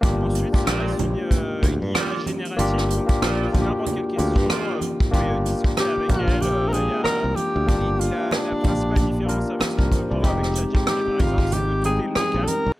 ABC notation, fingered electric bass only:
X:1
M:4/4
L:1/16
Q:"Swing 16ths" 1/4=94
K:Gphr
V:1 name="Fingered electric bass" clef=bass
G,,,3 z B,,,2 B,,, z3 D,, G,, z4 | G,,,3 z B,,,2 B,,, z3 D,, G,, z4 | G,,,3 z3 B,,,4- B,,, z2 C,, z D,, | G,,,3 z3 B,,,4- B,,, z2 C,, z C,, |
F,,,3 z3 A,,,4- A,,, z2 B,,, z C,, |]